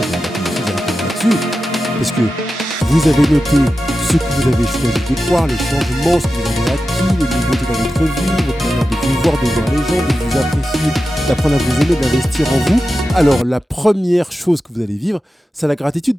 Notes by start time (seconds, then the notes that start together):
Already playing: riser
0.03 F2 D#4, snare, open hi-hat
0.13 C3 F3 A3 F4 D#5, snare, closed hi-hat
0.24 C3 F3 A3 F4 D#5, kick, snare, closed hi-hat
0.35 snare, closed hi-hat
0.45 F2 C3 F3 A3 D#4 F4, snare, open hi-hat
0.56 F4 D#5, snare, closed hi-hat
0.67 C3 F3 A3 F4 D#5, kick, snare, closed hi-hat
0.77 C3 F3 A3 F4, snare, closed hi-hat
0.88 D#2 D#4, snare, open hi-hat
0.99 C3 F3 A3 F4 D#5, snare, closed hi-hat
1.10 C3 F3 A3 F4 D#5, kick, snare, closed hi-hat
1.20 snare, closed hi-hat
1.31 F2 C3 F3 A3 F4 D#5, snare, open hi-hat
1.42 snare, closed hi-hat
1.53 C3 F3 A3 F4 D#5, kick, snare, closed hi-hat
1.63 C3 F3 A3 F4, snare, closed hi-hat
1.74 F2 A3 F4 D#5, snare, open hi-hat
1.85 C3 F3 A3 F4, snare, closed hi-hat
1.95 A3, reverse cymbal
2.17 A3
2.38 A3
2.49 snare
2.60 A3, snare
2.70 snare
2.81 C#3 F3 A#3 F4 A#4 C#5, kick, closed hi-hat, crash, impact
2.92 closed hi-hat
3.03 A#1 C#3 F3 A#3 C#4 F4, open hi-hat
3.13 A#4 C#5, closed hi-hat
3.24 C#3 F3 A#3 F4, kick, snare, closed hi-hat
3.35 C#3 F3 A#3 F4 A#4, closed hi-hat
3.45 A#1 C#5 F5, open hi-hat
3.56 C#3 F3 A#3 F4, closed hi-hat
3.67 C#3 F3 A#3 F4, kick, closed hi-hat
3.78 C#5 F5, closed hi-hat
3.88 A#1 C#3 F3 A#3 C#4 F4, snare, open hi-hat
3.99 closed hi-hat
4.10 C#3 F3 A#3 F4, kick, snare, closed hi-hat
4.20 C#3 F3 A#3 F4 A#4, closed hi-hat
4.31 F1, open hi-hat
4.42 C#3 F3 A#3 F4, closed hi-hat
4.53 C#3 F3 A#3 F4 C#5 F5, kick, closed hi-hat
4.63 closed hi-hat
4.74 A#1 C#3 F3 A#3 C#4 F4, open hi-hat
4.85 C#5 F5, closed hi-hat
4.95 C#3 F3 A#3 F4, kick, snare, closed hi-hat
5.06 C#3 F3 A#3 F4 A#4, closed hi-hat
5.17 A#1 F5 A5, open hi-hat
5.28 C#3 F3 A#3 F4, closed hi-hat
5.38 C#3 F3 A#3 F4, kick, closed hi-hat
5.49 F5 A5, snare, closed hi-hat
5.60 A#1 C#3 F3 A#3 C#4 F4, open hi-hat
5.70 closed hi-hat
5.81 C#3 F3 A#3 F4, kick, snare, closed hi-hat
5.92 C#3 F3 A#3 F4 A#4, closed hi-hat
6.03 F1, open hi-hat
6.13 C#3 F3 A#3 F4, closed hi-hat
6.24 C#3 F3 A#3 F4 A#4 C#5, kick, closed hi-hat
6.35 closed hi-hat
6.45 A#1 C#3 F3 A#3 C#4 F4, open hi-hat
6.56 A#4 C#5, closed hi-hat
6.67 C#3 F3 A#3 F4, kick, snare, closed hi-hat
6.78 C#3 F3 A#3 F4 A#4, closed hi-hat
6.88 A#1 C#5 F5, open hi-hat
6.99 C#3 F3 A#3 F4, closed hi-hat
7.10 C#3 F3 A#3 F4, kick, closed hi-hat
7.20 C#5 F5, closed hi-hat
7.31 A#1 C#3 F3 A#3 C#4 F4, snare, open hi-hat
7.42 closed hi-hat
7.53 C#3 F3 A#3 F4, kick, snare, closed hi-hat
7.63 C#3 F3 A#3 F4 A#4, closed hi-hat
7.74 F1, open hi-hat
7.85 C#3 F3 A#3 F4, closed hi-hat
7.95 C#3 F3 A#3 F4 C#5 F5, kick, closed hi-hat
8.06 closed hi-hat
8.17 A#1 C#3 F3 A#3 C#4 F4, open hi-hat
8.28 C#5 F5, closed hi-hat
8.38 C#3 F3 A#3 F4, kick, snare, closed hi-hat
8.49 C#3 F3 A#3 F4 A#4, closed hi-hat
8.60 A#1 C5 D#5, open hi-hat
8.70 C#3 F3 A#3 F4, closed hi-hat
8.81 C#3 F3 A#3 F4, kick, closed hi-hat
8.92 A#4 C#5, snare, closed hi-hat
9.03 A#1 C#3 F3 A#3 C#4 F4, open hi-hat
9.13 closed hi-hat
9.24 C#3 F3 A#3 F4, kick, snare, closed hi-hat
9.35 C#3 F3 A#3 F4 A#4, closed hi-hat
9.45 F1, open hi-hat
9.56 C#3 F3 A#3 F4, closed hi-hat
9.67 D#3 F#3 A#3 F#4 D#5, kick, closed hi-hat
9.78 closed hi-hat
9.88 D#2 D#3 F#3 A#3 D#4 F#4, open hi-hat
9.99 F#4 D#5, closed hi-hat
10.10 D#3 F#3 A#3 F#4, kick, snare, closed hi-hat
10.20 D#3 F#3 A#3 F#4 A#4, closed hi-hat
10.31 D#2 D#5 F#5, open hi-hat
10.42 D#3 F#3 A#3 F#4, closed hi-hat
10.53 D#3 F#3 A#3 F#4, kick, closed hi-hat
10.63 D#5 F#5, closed hi-hat
10.74 D#2 D#3 F#3 A#3 D#4 F#4, snare, open hi-hat
10.85 closed hi-hat
10.95 D#3 F#3 A#3 F#4, kick, snare, closed hi-hat
11.06 D#3 F#3 A#3 F#4 A#4, closed hi-hat
11.17 C#2, open hi-hat
11.28 D#3 F#3 A#3 F#4, closed hi-hat
11.38 D#3 F#3 A#3 F#4 D#5 F#5, kick, closed hi-hat
11.49 closed hi-hat
11.60 D#2 D#3 F#3 A#3 D#4 F#4, open hi-hat
11.70 D#5 F#5, closed hi-hat
11.81 D#3 F#3 A#3 F#4, kick, snare, closed hi-hat
11.92 D#3 F#3 A#3 F#4 A#4, closed hi-hat
12.03 D#2 F#5 A#5, open hi-hat
12.13 D#3 F#3 A#3 F#4, closed hi-hat
12.24 D#3 F#3 A#3 F#4, kick, closed hi-hat
12.35 F#5 A#5, snare, closed hi-hat
12.45 D#2 D#3 F#3 A#3 D#4 F#4, open hi-hat
12.56 closed hi-hat
12.67 D#3 F#3 A#3 F#4, kick, snare, closed hi-hat
12.78 D#3 F#3 A#3 F#4 A#4, closed hi-hat
12.88 C#2, open hi-hat
12.99 D#3 F#3 A#3 F#4, closed hi-hat
13.10 C3 F3 A3 F4 A4 F5, kick, closed hi-hat
13.21 closed hi-hat
13.31 F2 C3 F3 A3 C4 F4, open hi-hat